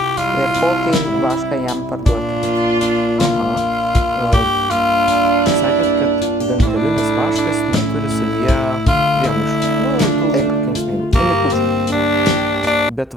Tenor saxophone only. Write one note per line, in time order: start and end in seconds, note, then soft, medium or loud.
0.00 0.19 G4 loud
0.17 0.94 F4 loud
0.93 1.69 E4 loud
2.06 2.78 D4 medium
2.80 3.20 D4 medium
3.19 4.33 F4 loud
4.33 4.72 G4 loud
4.70 5.48 F4 loud
5.46 6.22 E4 medium
6.62 6.69 D4 medium
6.67 6.77 C4 medium
6.76 7.37 D4 loud
7.38 7.77 D4 medium
7.75 8.87 E4 loud
8.88 9.27 F4 loud
9.25 10.04 E4 loud
10.02 10.77 D4 medium
11.15 11.54 A#3 loud
11.52 11.89 C4 medium
11.92 12.62 D4 loud
12.67 12.89 D4 loud